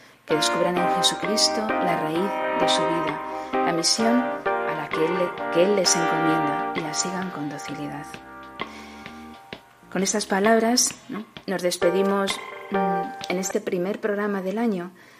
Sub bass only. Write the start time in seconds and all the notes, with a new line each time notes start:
0.32 C2
0.78 C2
1.23 D2
1.70 D#2
2.45 A#1
2.63 C2
3.08 C2
3.54 F1
4.00 G1
4.46 A#1
4.92 G1
5.38 G1
6.14 G#1
6.31 A#1
6.77 G1
7.69 C2
8.15 C2
8.60 D2
9.07 D#2
9.82 A#1
10.00 C2
10.45 C2
10.91 F1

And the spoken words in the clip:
que descubran en Jesucristo la raíz de su vida, la misión a la que Él, les encomienda y la sigan con docilidad. Con estas palabras nos despedimos mm, en este primer programa del año.